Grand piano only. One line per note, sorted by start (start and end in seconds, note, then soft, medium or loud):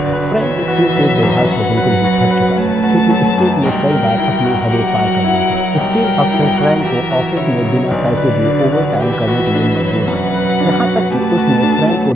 0.00 1.47 B1 medium
0.00 0.30 F#4 medium
0.00 0.13 B4 medium
0.13 0.57 B4 medium
0.40 0.68 C#5 medium
0.68 1.12 F#4 medium
0.96 1.40 F#3 medium
1.23 1.67 F#2 medium
1.50 1.93 F#3 medium
1.77 2.20 B4 medium
2.04 2.46 F#4 medium
2.31 2.73 B4 medium
2.57 2.84 C#5 medium
2.83 3.26 F#4 medium
3.10 3.53 F#3 medium
3.37 3.64 F#2 medium
3.65 5.72 B1 medium
3.91 4.33 A#4 medium
4.18 4.60 E4 medium
4.45 4.86 F#4 medium
4.71 4.97 G4 medium
4.98 5.40 F#4 medium
5.24 5.66 E4 medium
5.51 5.93 F#3 medium
5.78 7.87 B1 medium
6.04 6.46 A#4 medium
6.31 6.73 E4 medium
6.57 7.00 F#4 medium
6.85 7.11 G4 medium
7.11 7.53 F#4 medium
7.37 7.80 E4 medium
7.64 7.90 F#3 medium
7.91 10.04 B1 medium
8.17 8.61 B4 medium
8.45 8.89 D4 medium
8.72 9.16 F#4 medium
9.00 9.27 G4 medium
9.27 9.71 F#4 medium
9.54 9.97 D4 medium
9.81 10.24 F#3 medium
10.08 10.49 F#2 medium
10.34 10.75 B4 medium
10.60 11.01 D4 medium
10.85 11.26 F#4 medium
11.11 11.37 G4 medium
11.37 11.79 F#4 medium
11.63 12.05 D4 medium
11.89 12.12 F#3 medium